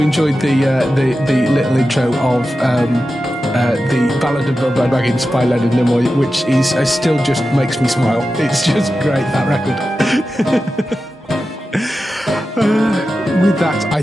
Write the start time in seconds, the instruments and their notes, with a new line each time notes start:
Already playing: nylon-string guitar G#2 D#3 F#3 C4 D#4, flute F#5
0.15 nylon-string guitar G#2 D#3, cavaquinho D#4 G#4 C5 F#5, pandeiro
0.32 nylon-string guitar F#3 C4 D#4, cavaquinho G#4 C5 F#5, pandeiro
0.47 cavaquinho D#4 G#4 C5 F#5, pandeiro
0.62 cavaquinho G#4 C5 F#5, pandeiro
0.80 nylon-string guitar G#2 D#3, cavaquinho D#4 G#4 C5 F#5, pandeiro
0.98 nylon-string guitar F#3 C4 D#4, cavaquinho G#4 C5 F#5, pandeiro
1.12 flute D#5, muted cavaquinho stroke, pandeiro
1.27 nylon-string guitar G#3, cavaquinho G#4 C5 F#5, pandeiro
1.46 nylon-string guitar F#2 D#3 F#3 C4 D#4, pandeiro
1.63 nylon-string guitar G#2, cavaquinho G#4 C5 F#5, pandeiro
1.77 nylon-string guitar A#2 F#3 C4 D#4, cavaquinho D#4 G#4 C5 F#5, flute F5, pandeiro
1.93 nylon-string guitar C3, cavaquinho G#4 C5 F#5, pandeiro
2.10 nylon-string guitar C#3 F3 C4 D#4, cavaquinho F4 C5 C#5 F5, flute F5, pandeiro
2.29 cavaquinho C5 C#5 F5, pandeiro
2.38 flute F5
2.43 nylon-string guitar F3 C4 D#4, flute D#5, muted cavaquinho stroke, pandeiro
2.58 nylon-string guitar G#2, pandeiro
2.76 nylon-string guitar G#2 C#3, cavaquinho F4 C5 C#5 F5, flute G#5, pandeiro
2.95 nylon-string guitar F3 C4 D#4, cavaquinho C5 C#5 F5, pandeiro
3.07 cavaquinho F4 C5 C#5 F5, flute F5, pandeiro
3.24 cavaquinho C5 C#5 F5, pandeiro
3.43 nylon-string guitar G#2 C#3, cavaquinho F4 C5 C#5 F5, pandeiro
3.59 nylon-string guitar F3 C4 D#4, cavaquinho C5 C#5 F5, pandeiro
3.74 flute A#4, muted cavaquinho stroke, pandeiro
3.89 nylon-string guitar C#3, cavaquinho C5 C#5 F5, pandeiro
4.09 nylon-string guitar G#2 C#3 F3 C4 D#4, pandeiro
4.26 cavaquinho C5 C#5 F5, pandeiro
4.38 nylon-string guitar F3 C4, cavaquinho F4 C5 C#5 F5, flute A#4, pandeiro
4.43 nylon-string guitar D#4
4.54 nylon-string guitar B2, flute C5, cavaquinho C5 C#5 F5, pandeiro
4.74 nylon-string guitar C3 F#3 A#3 D#4, cavaquinho D#4 A#4 C5 F#5, pandeiro
4.92 cavaquinho A#4 C5 F#5, pandeiro
5.06 nylon-string guitar F#3 A#3 D#4, muted cavaquinho stroke, pandeiro
5.22 nylon-string guitar F#3, pandeiro
5.40 nylon-string guitar C3, cavaquinho D#4 A#4 C5 F#5, pandeiro
5.57 nylon-string guitar F#3 A#3 D#4, cavaquinho A#4 C5 F#5, pandeiro
5.71 cavaquinho D#4 A#4 C5 F#5, pandeiro
5.87 cavaquinho A#4 C5 F#5, pandeiro
6.05 nylon-string guitar F3 C#4 D#4 A4, cavaquinho F4 A4 C5 D#5, pandeiro
6.22 nylon-string guitar C#4 D#4 A4, cavaquinho A4 C5 D#5, pandeiro
6.37 flute D#5, muted cavaquinho stroke, pandeiro
6.52 nylon-string guitar F3, cavaquinho A4 C5 D#5, pandeiro
6.70 nylon-string guitar C3 F3 C#4 D#4 A4, pandeiro
6.88 cavaquinho A4 C5 D#5, pandeiro
7.03 nylon-string guitar C#4 D#4 A4, cavaquinho F4 A4 C5 D#5, flute F5, pandeiro
7.18 nylon-string guitar F3, cavaquinho A4 C5 D#5, pandeiro
7.36 nylon-string guitar A#2 A#3 C#4 G#4 C5, cavaquinho A#4 C#5 F5 G#5, pandeiro
7.54 cavaquinho C#5 F5 G#5, pandeiro
7.68 nylon-string guitar C#4 G#4 C5, flute F5, muted cavaquinho stroke, pandeiro
7.84 nylon-string guitar F3, pandeiro
8.02 nylon-string guitar A#2 F3, cavaquinho A#4 C#5 F5 G#5, pandeiro
8.20 nylon-string guitar C#4 G#4 C5, cavaquinho C#5 F5 G#5, pandeiro
8.34 cavaquinho A#4 C#5 F5 G#5, flute D#5, pandeiro
8.49 cavaquinho C#5 F5 G#5, pandeiro
8.68 nylon-string guitar G2 F3 B3 D#4, cavaquinho F4 G4 B4 D#5, pandeiro
8.85 nylon-string guitar F3 B3 D#4, cavaquinho G4 B4 D#5, pandeiro
9.00 muted cavaquinho stroke, pandeiro
9.16 nylon-string guitar G3, cavaquinho G4 B4 D#5, flute G#5, pandeiro
9.33 nylon-string guitar G2 F3 B3 D#4, pandeiro
9.51 cavaquinho G4 B4 D#5, pandeiro
9.65 nylon-string guitar F3 B3 D#4, cavaquinho F4 G4 B4 D#5, flute G5, pandeiro
9.80 nylon-string guitar G3, cavaquinho G4 B4 D#5, pandeiro
9.97 nylon-string guitar C3 A#3 C4 D#4, cavaquinho A#4 C5 D#5, flute D#5, pandeiro
10.45 nylon-string guitar C3 A#3 C4 D#4, cavaquinho A#4 C5 D#5, flute D#5, pandeiro
11.28 nylon-string guitar G#2 G#3 C4 D#4, cavaquinho G#4 C5 D#5, flute D#5, pandeiro
12.26 nylon-string guitar G#2 G#3 C4 D#4, cavaquinho G#4 C5 D#5, flute D#5, pandeiro
12.59 nylon-string guitar C#3 F3 C4 D#4, clarinet D#4, cavaquinho F4 C5 C#5 F5, pandeiro
12.77 cavaquinho C5 C#5 F5, pandeiro
12.92 flute C#5, muted cavaquinho stroke, pandeiro
13.06 nylon-string guitar G#2, cavaquinho C5 C#5 F5, flute D#5, pandeiro
13.25 nylon-string guitar G#2 C#3 F3 C4 D#4, cavaquinho F4 C5 C#5 F5, clarinet F4, flute C#5, pandeiro
13.41 cavaquinho C5 C#5 F5, pandeiro
13.56 nylon-string guitar F3 C4 D#4, cavaquinho F4 C5 C#5 F5, flute F5, pandeiro
13.71 nylon-string guitar G#2, cavaquinho C5 C#5 F5, pandeiro
13.90 nylon-string guitar G#2 C#3, cavaquinho F4 C5 C#5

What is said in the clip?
enjoyed the uh, the the little intro of um, uh, the Ballad of Bilbo Baggins by Leonard Nimoy, which is uh, still just makes me smile. It's just great that record. Uh, with that, I